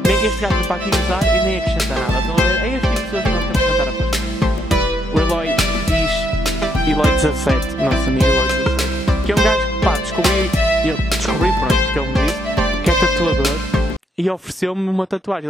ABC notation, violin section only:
X:1
M:4/4
L:1/16
Q:"Swing 16ths" 1/4=103
K:Am
V:1 name="Violin section"
c z2 d z e d z e3 z3 a z | c z2 d z e d z c3 z4 z | B z2 d z e d z e3 z3 g z | c z2 d z e d z c3 z4 z |
c z2 d z e d z e3 z3 a z | c z2 d z e d z c3 z4 z |]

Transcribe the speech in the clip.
Nem, este gajo vem para aqui gozar e nem acrescenta nada. Estão a ver? É este tipo de pessoas que nós temos de tentar afastar. O Eloy diz: Eloy 17, nosso amigo Eloy 17, que é um gajo que, pá, descobri, eu descobri, pronto, porque ele me disse que é tatuador e ofereceu-me uma tatuagem.